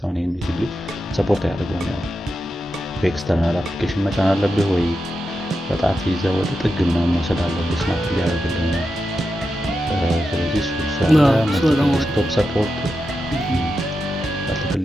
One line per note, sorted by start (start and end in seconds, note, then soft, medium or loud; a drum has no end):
0.41 0.87 A2 medium
0.41 0.87 E3 medium
0.41 0.66 A3 medium
0.41 0.65 C#4 medium
0.41 0.64 E4 medium
0.41 kick medium
0.41 closed hi-hat medium
0.65 0.88 A3 soft
0.65 0.88 C#4 medium
0.65 0.89 E4 medium
0.88 1.81 A2 medium
0.88 1.79 E3 medium
0.88 1.59 A3 medium
0.88 1.58 C#4 medium
0.88 1.57 E4 medium
0.88 cross-stick medium
0.88 closed hi-hat medium
1.11 kick medium
1.35 closed hi-hat medium
1.58 1.80 A3 medium
1.58 1.81 C#4 medium
1.58 1.81 E4 medium
1.80 2.26 E3 medium
1.80 2.04 A3 medium
1.80 2.03 C#4 medium
1.80 2.02 E4 medium
1.80 cross-stick loud
1.80 closed hi-hat medium
2.03 2.26 A3 medium
2.03 2.26 C#4 medium
2.03 2.25 E4 medium
2.03 kick medium
2.27 2.72 D3 medium
2.27 2.50 A3 medium
2.27 2.49 D4 medium
2.27 2.48 F#4 loud
2.27 kick medium
2.27 closed hi-hat soft
2.49 2.73 A3 medium
2.49 2.73 D4 medium
2.49 2.74 F#4 medium
2.73 3.64 D3 medium
2.73 3.43 A3 medium
2.73 3.43 D4 medium
2.73 3.42 F#4 medium
2.73 cross-stick loud
2.73 closed hi-hat medium
2.96 kick medium
3.20 closed hi-hat medium
3.43 3.65 A3 medium
3.43 3.65 D4 medium
3.43 3.66 F#4 medium
3.65 3.87 D3 medium
3.65 3.88 A3 medium
3.65 3.88 D4 medium
3.65 3.88 F#4 medium
3.65 cross-stick loud
3.65 closed hi-hat medium
3.88 4.10 E3 medium
3.88 4.10 G#3 medium
3.88 4.12 B3 medium
3.88 4.12 E4 medium
3.88 kick medium
4.12 4.80 E2 medium
4.12 4.80 B2 medium
4.12 4.81 E3 medium
4.12 4.36 G#3 medium
4.12 4.83 B3 medium
4.12 4.81 E4 medium
4.12 4.80 G#4 medium
4.12 kick medium
4.12 closed hi-hat soft
4.35 4.58 G#3 medium
4.35 4.59 B3 medium
4.35 4.59 E4 medium
4.58 5.50 E3 medium
4.58 5.28 G#3 medium
4.58 5.29 B3 medium
4.58 5.27 E4 medium
4.58 snare loud
4.58 closed hi-hat medium
4.81 5.49 E2 medium
4.81 5.50 B2 medium
4.81 5.51 E3 medium
4.81 5.52 B3 medium
4.81 5.50 E4 medium
4.81 5.49 G#4 medium
4.81 kick medium
5.05 closed hi-hat medium
5.28 5.50 G#3 medium
5.28 5.52 B3 medium
5.28 5.52 E4 medium
5.50 5.95 E2 medium
5.50 5.96 B2 medium
5.50 5.96 E3 medium
5.50 5.75 G#3 medium
5.50 5.99 B3 medium
5.50 5.97 E4 medium
5.50 5.97 G#4 medium
5.50 snare loud
5.50 closed hi-hat medium
5.74 5.97 G#3 soft
5.74 5.98 B3 medium
5.74 5.96 E4 medium
5.74 kick medium
5.97 6.65 G2 medium
5.97 6.65 D3 medium
5.97 6.66 G3 medium
5.97 6.66 B3 medium
5.97 6.66 D4 medium
5.97 6.66 G4 medium
5.97 kick medium
5.97 closed hi-hat medium
6.21 6.43 G3 soft
6.21 6.44 B3 medium
6.21 6.44 D4 medium
6.44 7.36 G2 medium
6.44 7.34 D3 loud
6.44 7.14 G3 medium
6.44 7.13 B3 medium
6.44 7.12 D4 medium
6.44 snare loud
6.44 closed hi-hat medium
6.66 7.33 G2 medium
6.66 7.35 D3 medium
6.66 7.35 G3 medium
6.66 7.35 B3 medium
6.66 7.34 D4 medium
6.66 7.34 G4 medium
6.66 kick medium
6.90 closed hi-hat medium
7.13 7.35 G3 medium
7.13 7.36 B3 medium
7.13 7.36 D4 medium
7.35 7.80 G2 medium
7.35 7.80 D3 medium
7.35 7.81 G3 medium
7.35 7.81 B3 medium
7.35 7.81 D4 medium
7.35 7.81 G4 medium
7.35 snare soft
7.48 snare medium
7.58 7.81 G3 medium
7.58 7.80 B3 medium
7.58 7.80 D4 medium
7.58 mid tom medium
7.70 snare medium
7.81 8.21 A1 medium
7.81 8.03 A2 medium
7.81 8.03 E3 medium
7.81 8.05 A3 loud
7.81 8.04 C#4 loud
7.81 8.04 E4 medium
7.81 8.29 B4 medium
7.81 kick medium
7.81 crash medium
8.04 8.27 A2 medium
8.04 8.27 E3 medium
8.04 8.28 A3 medium
8.04 8.28 C#4 medium
8.04 8.28 E4 medium
8.04 closed hi-hat medium
8.16 snare soft
8.26 8.68 A1 medium
8.26 8.49 A2 medium
8.26 8.49 E3 loud
8.26 8.50 A3 medium
8.26 8.50 C#4 medium
8.26 8.50 E4 medium
8.26 8.73 C#5 medium
8.26 snare loud
8.26 closed hi-hat medium
8.49 8.72 A2 medium
8.49 8.73 E3 medium
8.49 8.74 A3 medium
8.49 8.74 C#4 medium
8.49 8.74 E4 medium
8.49 closed hi-hat medium
8.73 8.93 A1 medium
8.73 8.95 A2 medium
8.73 8.96 E3 medium
8.73 8.96 A3 medium
8.73 8.96 C#4 medium
8.73 8.97 E4 loud
8.73 9.41 E5 medium
8.73 kick loud
8.73 closed hi-hat medium
8.96 9.16 A1 medium
8.96 9.17 A2 medium
8.96 9.18 E3 medium
8.96 9.19 A3 medium
8.96 9.19 C#4 medium
8.96 9.19 E4 medium
8.96 closed hi-hat medium
9.07 snare soft
9.18 9.39 A1 medium
9.18 9.41 A2 medium
9.18 9.41 E3 medium
9.18 9.42 A3 medium
9.18 9.42 C#4 medium
9.18 9.42 E4 loud
9.18 kick medium
9.18 snare loud
9.18 closed hi-hat medium
9.41 9.62 C#2 medium
9.41 9.64 A2 medium
9.41 9.64 E3 medium
9.41 9.64 A3 medium
9.41 9.64 C#4 medium
9.41 9.65 E4 medium
9.41 9.66 E5 loud
9.41 kick medium
9.41 closed hi-hat medium
9.64 10.04 D2 medium
9.64 9.88 D3 medium
9.64 9.89 A3 medium
9.64 9.89 D4 loud
9.64 9.89 F#4 medium
9.64 10.08 F#5 loud
9.64 kick medium
9.64 closed hi-hat medium
9.87 10.11 D3 medium
9.87 10.11 A3 medium
9.87 10.12 D4 medium
9.87 10.12 F#4 medium
9.87 kick medium
9.87 closed hi-hat medium
10.10 10.51 D2 medium
10.10 10.34 D3 medium
10.10 10.34 A3 medium
10.10 10.34 D4 medium
10.10 10.35 F#4 loud
10.10 10.56 D5 medium
10.10 snare loud
10.10 closed hi-hat medium
10.33 10.56 D3 medium
10.33 10.57 A3 medium
10.33 10.57 D4 medium
10.33 10.58 F#4 medium
10.33 closed hi-hat medium
10.56 10.77 D2 medium
10.56 10.79 D3 medium
10.56 10.79 A3 medium
10.56 10.80 D4 medium
10.56 10.80 F#4 loud
10.56 11.04 C#5 medium
10.56 kick loud
10.56 closed hi-hat medium
10.79 11.00 D2 medium
10.79 11.02 D3 medium
10.79 11.03 A3 medium
10.79 11.03 D4 medium
10.79 11.03 F#4 medium
10.79 closed hi-hat medium
11.02 11.23 D2 medium
11.02 11.25 D3 medium
11.02 11.25 A3 medium
11.02 11.25 D4 medium
11.02 11.25 F#4 loud
11.02 11.35 B4 medium
11.02 kick medium
11.02 snare loud
11.02 closed hi-hat medium
11.25 11.46 E1 medium
11.25 11.48 E2 medium
11.25 11.48 B2 medium
11.25 11.48 E3 medium
11.25 11.49 G#3 medium
11.25 11.50 B3 medium
11.25 11.49 G#4 medium
11.25 kick loud
11.25 closed hi-hat medium
11.48 11.88 E1 medium
11.48 11.71 E2 medium
11.48 11.71 B2 medium
11.48 11.71 E3 medium
11.48 11.72 G#3 loud
11.48 11.73 B3 medium
11.48 11.72 G#4 loud
11.48 11.91 B4 loud
11.48 closed hi-hat medium
11.71 11.94 E2 medium
11.71 11.94 B2 medium
11.71 11.94 E3 medium
11.71 11.95 G#3 medium
11.71 11.96 B3 medium
11.71 11.96 G#4 medium
11.71 closed hi-hat medium
11.93 12.34 E1 medium
11.93 12.16 E2 loud
11.93 12.17 B2 medium
11.93 12.17 E3 medium
11.93 12.18 G#3 loud
11.93 12.19 B3 loud
11.93 12.18 G#4 loud
11.93 12.40 C#5 medium
11.93 snare loud
11.93 closed hi-hat medium
12.17 12.40 E2 medium
12.17 12.41 B2 medium
12.17 12.41 E3 medium
12.17 12.41 G#3 medium
12.17 12.42 B3 medium
12.17 12.42 G#4 loud
12.17 closed hi-hat medium
12.39 12.60 E1 medium
12.39 12.63 E2 medium
12.39 12.63 B2 medium
12.39 12.64 E3 medium
12.39 12.64 G#3 medium
12.39 12.65 B3 medium
12.39 12.65 G#4 loud
12.39 13.08 E5 medium
12.39 kick loud
12.39 closed hi-hat medium
12.62 12.83 E1 medium
12.62 12.86 E2 medium
12.62 12.86 B2 medium
12.62 12.86 E3 medium
12.62 12.87 G#3 medium
12.62 12.88 B3 medium
12.62 12.87 G#4 medium
12.62 closed hi-hat medium
12.85 13.06 E1 medium
12.85 13.08 E2 medium
12.85 13.09 B2 medium
12.85 13.10 E3 medium
12.85 13.10 G#3 medium
12.85 13.11 B3 medium
12.85 13.10 G#4 loud
12.85 kick medium
12.85 snare loud
12.85 closed hi-hat medium
13.08 13.29 F#1 medium
13.08 13.31 E2 medium
13.08 13.31 B2 medium
13.08 13.32 E3 medium
13.08 13.32 G#3 medium
13.08 13.34 B3 medium
13.08 13.32 G#4 medium
13.08 13.33 E5 medium
13.08 kick medium
13.08 closed hi-hat medium
13.31 13.72 G1 medium
13.31 13.54 G2 medium
13.31 13.54 D3 medium
13.31 13.54 G3 medium
13.31 13.56 B3 medium
13.31 13.55 D4 loud
13.31 13.56 G4 loud
13.31 13.75 F#5 loud
13.31 kick medium
13.31 closed hi-hat medium
13.54 13.77 G2 medium
13.54 13.77 D3 medium
13.54 13.78 G3 medium
13.54 13.79 B3 medium
13.54 13.79 D4 medium
13.54 13.79 G4 medium
13.54 kick medium
13.54 closed hi-hat medium
13.78 14.18 G1 medium
13.78 14.01 G2 medium
13.78 14.01 D3 medium
13.78 14.01 G3 medium
13.78 14.02 B3 medium
13.78 14.02 D4 medium
13.78 14.02 G4 loud
13.78 14.23 D5 medium
13.78 snare loud
13.78 closed hi-hat medium
14.01 14.23 G2 medium
14.01 14.23 D3 medium
14.01 14.24 G3 medium
14.01 14.24 B3 medium
14.01 14.24 D4 medium
14.01 14.25 G4 medium
14.01 closed hi-hat medium
14.24 14.44 G1 medium
14.24 14.46 G2 medium
14.24 14.46 D3 medium
14.24 14.47 G3 medium
14.24 14.47 B3 medium
14.24 14.47 D4 loud
14.24 14.47 G4 loud
14.24 14.71 C#5 medium
14.24 kick loud
14.24 closed hi-hat medium
14.47 14.67 G1 medium
14.47 14.69 G2 medium
14.47 14.70 D3 medium
14.47 14.70 G3 medium
14.47 14.70 B3 medium
14.47 14.70 D4 medium
14.47 14.71 G4 medium
14.47 closed hi-hat medium
14.70 14.75 G1 medium
14.70 14.75 G2 medium
14.70 14.75 D3 medium
14.70 14.75 G3 medium
14.70 14.75 B3 medium
14.70 14.75 D4 loud
14.70 14.75 B4 medium
14.70 kick medium
14.70 snare loud
14.70 closed hi-hat medium